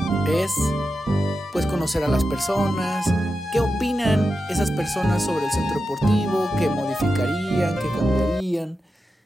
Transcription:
0.00 grand piano F#2, violin D6
0.08 double bass G1, grand piano G1 G2 D3 G3 C4 G4, bandoneon F5, violin C6
0.33 bandoneon D#5
0.56 grand piano D2 D3 G3 C4 G4, double bass D2, bandoneon D5
1.07 grand piano G1 G2 D3 G3 B3 G4, double bass G1, violin B5
1.56 grand piano D2 D3 G3 B3 G4, double bass D2, violin G5
1.81 violin B5
2.06 grand piano C2 C3 D#3 G3 C4 G4, double bass C2, bandoneon D#5, violin C6
2.33 bandoneon F5
2.56 double bass G1, grand piano G1 G2 D#3 G3 C4 G4, bandoneon G5
2.81 bandoneon G#5
3.06 double bass F2, grand piano F2 F3 G#3 C4 G#4, violin G#5
3.31 bandoneon G#5
3.56 grand piano C2 C3 F3 G#3 C4 G#4, double bass C2
4.05 grand piano G1 G2 D3 G3 B3 G4, double bass G1, bandoneon D#5, violin G5
4.30 bandoneon F5
4.54 double bass D2, grand piano D2 D3 G3 B3 G4, bandoneon G5
4.79 bandoneon G#5
5.03 double bass G#1, grand piano G#1 G#2 D#3 G#3 C4 G#4, violin A#5
5.27 bandoneon G#5
5.53 grand piano D#1 D#2 D#3 G#3 C4 G#4, double bass D#2
6.01 grand piano G#1 G#2 F3 G#3 C4 G#4, double bass G#1, bandoneon C5, violin G#5
6.27 bandoneon D5
6.51 double bass G#1, grand piano G#1 G#2 F3 G#3 C4 G#4
6.77 bandoneon D#5
6.83 bandoneon D5
6.90 bandoneon D#5
7.01 double bass G1, grand piano G1 G2 D3 G3 C4 F4, violin F5, bandoneon F5
7.50 grand piano G1 G2 D3 G3 B3 F4, double bass G1, violin D5
7.75 double bass A#1, bandoneon C5
7.82 grand piano A1
7.89 grand piano A#1
7.94 grand piano B1
8.00 double bass C2, grand piano C2 C3 D#3 G3 C4 G4, violin D#5

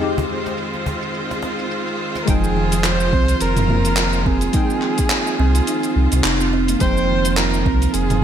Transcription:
Already playing: string section D#3 G#3 C4 F4 C5, synth stab D#4 G4
0.00 synth stab F2 G#3 D#4 G4, shaker
0.17 cajon bass, shaker
0.46 cajon slap, shaker
0.57 shaker
0.74 cajon slap, shaker
0.86 cajon bass
1.02 shaker
1.14 shaker
1.30 cajon slap, shaker
1.42 cajon slap
1.59 shaker
1.71 shaker
1.87 shaker
2.16 cajon slap, shaker
2.22 synth stab G#3, kamancheh A#4
2.28 sub bass F1, kalimba F3, synth stab D#4 G5, kamancheh G#4, kick, open hi-hat, shaker
2.44 shaker
2.56 kalimba D#3
2.72 kalimba F3, open hi-hat, shaker
2.84 kalimba F4, kamancheh C5, clap, open hi-hat, shaker
3.00 shaker
3.13 sub bass C2, kalimba C4, kick
3.28 open hi-hat, shaker
3.40 sub bass F1, kamancheh A#4, open hi-hat, shaker
3.57 kalimba F3, mid tom, open hi-hat, shaker
3.68 kalimba A#3, mid tom
3.85 kalimba F3, open hi-hat, shaker
3.97 kalimba F4, clap, open hi-hat, shaker
4.13 shaker
4.25 kalimba C4, kamancheh G#4, kick
4.41 open hi-hat, shaker
4.52 synth stab G#3 D#4 G5, kalimba D#4, kick, open hi-hat, shaker
4.70 shaker
4.82 clap
4.98 kick, open hi-hat, shaker
5.10 kalimba F4, clap, open hi-hat, shaker
5.27 shaker
5.39 sub bass C2, kalimba C4
5.55 open hi-hat, shaker
5.67 kalimba D#4, open hi-hat, shaker
5.83 open hi-hat, shaker
5.96 sub bass C2
6.12 sub bass C2, kalimba C3, open hi-hat, shaker
6.24 sub bass F1, kalimba D#4, clap, open hi-hat, shaker
6.40 kalimba C4, shaker
6.53 kalimba C4
6.68 kalimba A#3, open hi-hat, shaker
6.79 sub bass F1, kalimba F3, synth stab G#3 D#4, kamancheh C5, kick, open hi-hat, shaker
6.83 synth stab G5
6.97 shaker
7.10 kalimba D#3
7.25 kalimba F3, open hi-hat, shaker
7.36 kalimba F4, kamancheh A#4, clap, open hi-hat, shaker
7.54 shaker
7.66 sub bass C2, kalimba C4, kick
7.82 open hi-hat, shaker
7.88 kamancheh A#4
7.93 sub bass F1, kamancheh G#4, open hi-hat, shaker
8.10 kalimba F3, mid tom, open hi-hat, shaker

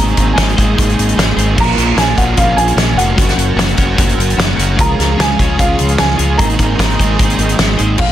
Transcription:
Already playing: fingered electric bass G#1, overdriven electric guitar G#2 D#3 C4, clean electric guitar G#3 A#3 D#4 G#4 C5, string machine A#4 D#5 G#5 C6, upright piano A#5
0.08 closed hi-hat
0.17 fingered electric bass G#1, kick, closed hi-hat
0.33 overdriven electric guitar G#2 C4, clean electric guitar G#3 A#3 D#4 G#4 C5, upright piano G#5
0.37 fingered electric bass G#1, overdriven electric guitar D#3, kick, snare, closed hi-hat
0.49 closed hi-hat
0.55 fingered electric bass G#1, overdriven electric guitar G#2 D#3 C4, clean electric guitar G#3 A#3 D#4 G#4 C5, kick, closed hi-hat
0.76 fingered electric bass G#1, overdriven electric guitar G#2 D#3 C4, clean electric guitar G#3 A#3 D#4 G#4 C5, kick, closed hi-hat
0.89 closed hi-hat
0.98 fingered electric bass G#1, closed hi-hat
1.09 closed hi-hat
1.16 fingered electric bass G#1, overdriven electric guitar G#2 D#3 C4, clean electric guitar G#3 A#3 D#4 G#4 C5, snare, closed hi-hat
1.35 fingered electric bass G#1, overdriven electric guitar G#2 D#3 C4, clean electric guitar G#3 A#3 D#4 G#4 C5, closed hi-hat
1.56 fingered electric bass A#1, clean electric guitar A#2 F3 A#3 C#4 F4 A#4, string machine C#5 F5 C#6, kick, crash
1.60 tine electric piano A#4, upright piano A#5
1.77 fingered electric bass A#1, closed hi-hat
1.95 fingered electric bass A#1, clean electric guitar A#2 F3 A#3 C#4 F4 A#4, tine electric piano G#4, upright piano G#5, snare, closed hi-hat
2.17 fingered electric bass A#1, clean electric guitar A#2 F3 A#3 C#4 F4 A#4, tine electric piano F#4, upright piano F#5, kick, closed hi-hat
2.37 fingered electric bass A#1, clean electric guitar A#2 F3 A#3 C#4 F4 A#4, tine electric piano F4, upright piano F5, kick, closed hi-hat
2.57 fingered electric bass A#1, tine electric piano G#4, upright piano G#5, closed hi-hat
2.68 closed hi-hat
2.76 fingered electric bass A#1, clean electric guitar A#2 F3 A#3 C#4 F4 A#4, snare, closed hi-hat
2.95 fingered electric bass F1, clean electric guitar A#2 F3 A#3 C#4 F4 A#4, tine electric piano F#4, upright piano F#5, closed hi-hat
3.16 fingered electric bass F#1, clean electric guitar F#3 A#3 C#4 F#4 A#4, string machine F#5, kick, closed hi-hat
3.29 snare, closed hi-hat
3.37 fingered electric bass F#1, closed hi-hat
3.56 fingered electric bass F#1, clean electric guitar F#3 A#3 C#4 F#4 A#4, snare, closed hi-hat
3.68 closed hi-hat
3.76 fingered electric bass F#1, clean electric guitar F#3 A#3 C#4 F#4 A#4, kick, closed hi-hat
3.95 fingered electric bass F#1, clean electric guitar F#3 A#3 C#4 F#4 A#4, kick, closed hi-hat
4.09 closed hi-hat
4.17 fingered electric bass F#1, closed hi-hat
4.30 closed hi-hat
4.35 fingered electric bass F#1, clean electric guitar F#3 A#3 C#4 F#4 A#4
4.39 snare, closed hi-hat
4.55 fingered electric bass F#1, clean electric guitar F#3 A#3 C#4 F#4 A#4, closed hi-hat
4.76 fingered electric bass C#2, clean electric guitar C#3 F3 G#3 C#4 F4 C#5, string machine G#4 F5, overdriven electric guitar G#4, kick, closed hi-hat
4.80 tine electric piano A#4, upright piano A#5
4.99 fingered electric bass C#2, snare, closed hi-hat
5.17 fingered electric bass C#2, clean electric guitar C#3 F3 G#3 C#4 F4 C#5, overdriven electric guitar G#4, tine electric piano G#4, upright piano G#5, snare, closed hi-hat
5.38 fingered electric bass C#2, clean electric guitar C#3 F3 G#3 C#4 F4 C#5, overdriven electric guitar G#4, kick, closed hi-hat
5.57 fingered electric bass C#2, clean electric guitar C#3 F3 G#3 C#4 F4 C#5, tine electric piano F4, overdriven electric guitar G#4, upright piano F5, kick, closed hi-hat
5.79 fingered electric bass C#2, closed hi-hat
5.89 closed hi-hat
5.97 fingered electric bass C#2, clean electric guitar C#3 F3 G#3 C#4 F4 C#5, tine electric piano G#4, overdriven electric guitar G#4, upright piano G#5, snare, closed hi-hat
6.16 fingered electric bass C#2, clean electric guitar C#3 F3 G#3 C#4 F4 C#5, closed hi-hat
6.20 overdriven electric guitar G#4
6.37 fingered electric bass G#1, overdriven electric guitar G#2 D#3 C4, clean electric guitar G#3 A#3 D#4 G#4 C5, tine electric piano A#4, string machine A#4 D#5 G#5 C6, upright piano A#5, kick, closed hi-hat
6.50 closed hi-hat
6.59 fingered electric bass G#1, kick, closed hi-hat
6.78 fingered electric bass G#1, overdriven electric guitar G#2 D#3 C4, clean electric guitar G#3 A#3 D#4 G#4 C5, kick, snare, closed hi-hat
6.90 closed hi-hat
6.98 fingered electric bass G#1, overdriven electric guitar G#2 D#3 C4, clean electric guitar G#3 A#3 D#4 G#4 C5, kick, closed hi-hat
7.18 fingered electric bass G#1, overdriven electric guitar G#2 D#3 C4, clean electric guitar G#3 A#3 D#4 G#4 C5, kick, closed hi-hat
7.30 closed hi-hat
7.38 fingered electric bass G#1, closed hi-hat
7.49 closed hi-hat
7.57 fingered electric bass G#1, overdriven electric guitar G#2 D#3 C4, clean electric guitar G#3 A#3 D#4 G#4 C5, snare, closed hi-hat
7.76 fingered electric bass G#1, overdriven electric guitar G#2 D#3 C4, clean electric guitar G#3 A#3 D#4 G#4 C5, closed hi-hat
7.98 fingered electric bass A#1, upright piano F5, kick, floor tom, crash

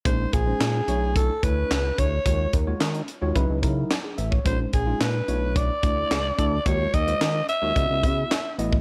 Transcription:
0.05 analog synth bass A#1, tine electric piano G#3 C#4 D#4 C5, alto saxophone C5, kick, closed hi-hat
0.33 analog synth bass A#1, alto saxophone G#4, kick, closed hi-hat
0.46 tine electric piano G#3 C#4 D#4 C5
0.60 analog synth bass A#2, snare, clap, closed hi-hat
0.88 analog synth bass B1, tine electric piano A3 D4 E4 C#5, closed hi-hat
1.16 alto saxophone A4, kick, closed hi-hat
1.43 analog synth bass D2, tine electric piano A3 D4 E4 C#5, alto saxophone B4, kick, closed hi-hat
1.71 analog synth bass C#2, snare, clap, closed hi-hat
1.98 analog synth bass D2, tine electric piano A3 D4 E4 C#5, alto saxophone C#5, kick, closed hi-hat
2.26 analog synth bass D#2, tine electric piano G#3 F4 F#4 C#5, kick, closed hi-hat
2.53 analog synth bass D#2, kick, closed hi-hat
2.67 tine electric piano G#3 F4 F#4 C#5
2.81 analog synth bass D#3, snare, clap, closed hi-hat
2.95 closed hi-hat
3.08 closed hi-hat
3.21 analog synth bass D#2, tine electric piano G#3 F4 F#4 C#5
3.35 analog synth bass C#2, tine electric piano F#3 D#4 E4 B4, kick, closed hi-hat
3.50 analog synth bass C#2
3.62 analog synth bass C#3, tine electric piano F#3 D#4 E4 A#4, kick, closed hi-hat
3.91 snare, clap, closed hi-hat
4.04 tine electric piano G#4
4.18 analog synth bass A1, tine electric piano E5, closed hi-hat
4.31 tine electric piano C#5, kick
4.45 analog synth bass A#1, tine electric piano G#3 C#4 D#4 C5, alto saxophone C5, kick, closed hi-hat
4.73 analog synth bass A#1, alto saxophone G#4, kick, closed hi-hat
4.86 tine electric piano G#3 C#4 D#4 F4
5.01 analog synth bass A#2, alto saxophone B4, snare, clap, closed hi-hat
5.28 analog synth bass B1, tine electric piano A3 D4 E4 C#5, closed hi-hat
5.56 alto saxophone D5, kick, closed hi-hat
5.83 analog synth bass D2, tine electric piano A3 D4 E4 D5, kick, closed hi-hat
6.11 analog synth bass C#2, snare, clap, closed hi-hat
6.38 analog synth bass D2, tine electric piano A3 D4 E4 A4, kick, closed hi-hat
6.66 analog synth bass D#2, tine electric piano G#3 F4 F#4 C#5, alto saxophone C#5, kick, closed hi-hat
6.94 analog synth bass D#2, alto saxophone D#5, kick, closed hi-hat
7.07 tine electric piano G#3 F4 F#4 C5, closed hi-hat
7.21 analog synth bass D#3, snare, clap, closed hi-hat
7.49 alto saxophone E5, closed hi-hat
7.62 analog synth bass D#2, tine electric piano G#3 F4 F#4 C#5
7.75 analog synth bass C#2, tine electric piano B3 E4 F#4 D#5, kick, closed hi-hat
7.90 analog synth bass C#2
8.03 analog synth bass C#3, tine electric piano B3 E4 F#4 E5, kick, closed hi-hat
8.31 snare, clap, closed hi-hat
8.58 analog synth bass A1, tine electric piano B3 E4 F#4 D#5, closed hi-hat
8.73 kick

